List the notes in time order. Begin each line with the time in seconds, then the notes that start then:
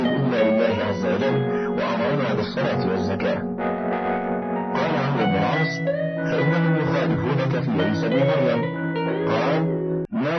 0.04 F#3 A#3 B3 G#4 D#5
0.38 C#5
0.70 B4
1.00 F#3 A#3 B3 G#4
1.21 G#4
1.33 F#3 A#3 B3 G#4
2.61 F#3 A#3 B3 G#4
3.58 F#3 A#3 B3 G#4 D#5
3.78 E5
3.91 F#3 A#3 B3 G#4 F#5
4.10 F#5
4.42 G#5
4.56 A#5
4.75 B5
5.20 D#3 E3 C#4 B4 F#5
5.53 E5
5.87 D#5
6.16 E3 C#4 D#4 B4
6.38 B4
6.48 E3 C#4 D#4 B4
7.77 E3 C#4 D#4 B4 D#5
8.12 C#5
8.54 A#4
8.63 B4
8.73 E3 C#4 D#4 B4
8.96 A#4
9.06 E3 C#4 D#4 G#4 C#5
9.74 F#4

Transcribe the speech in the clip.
إلا لله عز وجل وأمرنا بالصلاة والزكاة. قال عمرو بن العاص فإنهم يخالفونك في عيسى بن مريم. قال ما